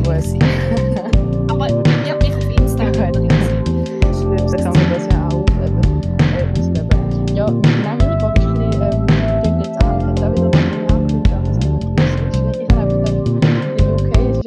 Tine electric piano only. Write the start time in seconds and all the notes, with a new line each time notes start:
Already playing: F3 A3 D4 G4
1.11 D3 A#3 C4 G4
2.56 E3 A3 C4 G4
4.01 F3 A3 D4 G4
6.90 D3 A#3 C4 G4
8.34 E3 A3 C4 G4
9.79 F3 A3 D4 G4
12.68 D3 A#3 C4 G4
14.13 E3 A3 C4 G4